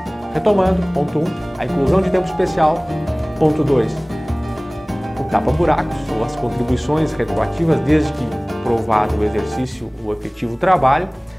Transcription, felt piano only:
X:1
M:4/4
L:1/16
Q:1/4=100
K:Bb
V:1 name="Felt piano"
_a g f d4 z4 z d e _g a | g2 f d e6 z6 | z2 g6 ^f2 ^e4 d2 | f2 z12 z2 |]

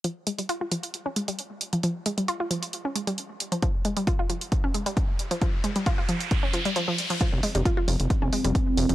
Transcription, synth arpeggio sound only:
X:1
M:4/4
L:1/16
Q:1/4=134
K:Fm
V:1 name="Synth arpeggio sound" clef=bass
F, z A, G, F F F, z2 D A, G, z3 F, | F, z A, G, F F F, z2 D A, G, z3 F, | F, z A, G, F F F, z2 D A, G, z3 F, | F, z A, G, F F F, z2 D F, G, F, F, z F, |
F, z A, G, F F F, z2 D A, G, z3 F, |]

